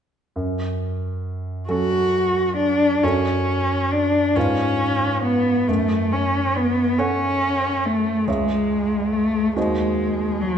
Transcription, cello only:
1.70 2.54 F#4 medium
2.58 3.05 D4 medium
3.04 3.93 C#4 soft
3.92 4.37 D4 soft
4.35 5.23 C#4 soft
5.24 5.70 B3 soft
5.68 6.14 A3 soft
6.12 6.58 C#4 soft
6.56 7.00 B3 soft
6.99 7.87 C#4 soft
7.86 8.28 A3 soft
8.27 9.14 G#3 medium
9.13 9.56 A3 medium
9.56 10.43 G#3 medium
10.42 10.58 F#3 medium

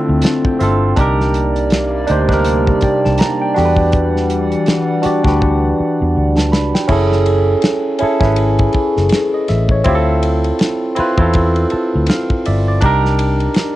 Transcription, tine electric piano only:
0.00 0.59 C4 medium
0.00 0.99 E4 loud
0.00 0.61 F4 loud
0.00 0.63 A4 loud
0.24 0.44 A5 medium
0.45 0.59 G5 medium
0.59 0.91 C4 medium
0.59 0.93 F4 medium
0.59 0.92 E5 medium
0.59 0.95 F5 medium
0.63 0.93 A4 medium
0.96 1.93 D4 loud
0.96 1.93 D#4 loud
0.96 1.94 G4 loud
1.01 1.95 A#4 loud
2.07 2.26 D4 medium
2.07 2.26 D#4 medium
2.07 2.27 G4 medium
2.11 2.28 C5 medium
2.29 3.51 D4 medium
2.29 3.51 D#4 medium
2.29 3.52 G4 medium
2.33 3.53 A#4 medium
2.83 3.03 G5 medium
3.05 3.19 A5 medium
3.19 3.40 A#5 medium
3.41 3.76 G5 medium
3.54 4.81 D4 medium
3.54 4.82 F#4 medium
3.54 4.83 G4 medium
3.59 3.65 A4 medium
3.65 4.87 B4 loud
5.02 5.21 D4 medium
5.02 5.22 F#4 medium
5.02 5.23 G4 medium
5.06 5.24 D5 loud
5.24 6.33 D4 medium
5.24 6.33 F#4 medium
5.24 6.34 G4 medium
5.28 6.35 B4 medium
6.37 6.51 A5 medium
6.52 6.73 B5 medium
6.75 7.10 G5 medium
6.88 7.85 C#4 loud
6.88 7.85 E4 loud
6.88 7.86 G#4 loud
6.92 7.87 A4 loud
7.99 8.18 C#4 medium
7.99 8.19 E4 medium
7.99 8.19 G#4 medium
8.03 8.20 A4 medium
8.20 9.43 C#4 medium
8.20 9.43 E4 medium
8.20 9.44 G#4 medium
8.25 9.45 B4 medium
9.34 9.48 D#5 medium
9.49 9.70 E5 medium
9.71 10.06 C#5 medium
9.84 10.81 C4 loud
9.84 10.82 E4 loud
9.84 10.83 F4 loud
9.88 9.95 G4 loud
9.95 10.86 A4 loud
10.95 11.14 C4 medium
10.95 11.15 E4 medium
10.95 11.16 F4 medium
11.00 11.17 B4 loud
11.17 12.26 C4 medium
11.17 12.27 E4 medium
11.17 12.27 F4 medium
11.22 12.28 A4 medium
11.72 12.06 A5 medium
12.09 12.43 F5 medium
12.46 12.67 D5 medium
12.46 12.66 E5 medium
12.68 13.03 D5 medium
12.81 13.75 D4 loud
12.81 13.75 D#4 loud
12.81 13.75 G4 loud
12.85 13.75 A#4 loud

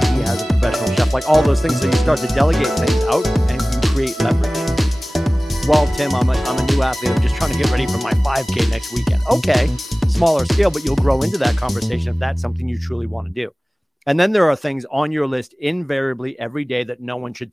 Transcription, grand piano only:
0.02 0.49 F#3 medium
0.02 0.49 E4 medium
0.02 0.49 F#4 medium
0.02 0.49 A4 medium
0.02 0.49 F#5 medium
0.63 0.72 B2 loud
0.63 0.72 D4 medium
0.63 0.72 E4 medium
0.63 0.72 A4 medium
0.63 0.72 C#5 loud
0.74 0.89 B2 medium
0.74 0.89 D4 medium
0.74 0.89 E4 medium
0.74 0.89 A4 medium
0.74 0.89 D5 loud
1.34 1.90 B2 medium
1.34 1.90 D4 medium
1.34 1.90 E4 medium
1.34 1.90 A4 medium
1.34 1.90 C#5 medium
1.93 2.50 A3 medium
1.93 2.50 F#4 medium
1.93 2.50 G4 medium
1.93 2.50 B4 medium
1.93 2.50 F#5 medium
2.53 2.63 A3 loud
2.53 2.63 F#4 medium
2.53 2.63 G4 medium
2.53 2.63 B4 medium
2.53 2.63 C#5 loud
2.64 2.79 A3 medium
2.64 2.79 F#4 medium
2.64 2.79 G4 medium
2.64 2.80 B4 medium
2.64 2.79 E5 loud
3.25 3.81 A3 medium
3.25 3.81 F#4 medium
3.25 3.81 G4 medium
3.25 3.81 B4 medium
3.25 3.81 C#5 medium
4.20 4.41 E3 loud
4.20 4.41 E4 medium
4.20 4.41 G4 medium
4.20 4.41 B4 medium
4.20 4.41 E5 loud
4.44 4.53 E3 loud
4.44 4.53 E4 medium
4.44 4.53 G4 medium
4.44 4.53 B4 medium
4.44 4.53 D5 loud
4.55 4.70 E3 medium
4.55 4.70 E4 medium
4.55 4.70 G4 medium
4.55 4.70 B4 medium
4.55 4.70 E5 loud
5.15 5.71 E3 medium
5.15 5.71 E4 medium
5.15 5.71 G4 medium
5.15 5.71 B4 medium
5.15 5.71 D5 medium
5.74 6.31 F#3 medium
5.74 6.31 E4 medium
5.74 6.31 F#4 medium
5.74 6.31 A4 medium
5.74 6.31 F#5 medium
6.34 6.44 F#3 loud
6.34 6.44 E4 medium
6.34 6.44 F#4 medium
6.34 6.44 A4 medium
6.34 6.44 C#5 loud
6.45 6.60 F#3 medium
6.45 6.60 E4 medium
6.45 6.60 F#4 medium
6.45 6.60 A4 medium
6.45 6.60 E5 loud
7.06 7.62 F#3 medium
7.06 7.62 E4 medium
7.06 7.62 F#4 medium
7.06 7.62 A4 medium
7.06 7.62 C#5 medium
7.64 8.11 F#3 medium
7.64 8.11 E4 medium
7.64 8.11 F#4 medium
7.64 8.11 A4 medium
7.64 8.11 F#5 medium

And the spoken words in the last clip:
He has a professional chef, like all those things. So you start to delegate things out and you create leverage. Well, Tim, I'm a, I'm a new athlete. I'm just trying to get ready for my 5K next weekend. Okay, smaller scale, but you'll grow into that conversation if that's something you truly want to do. And then there are things on your list invariably every day that no one should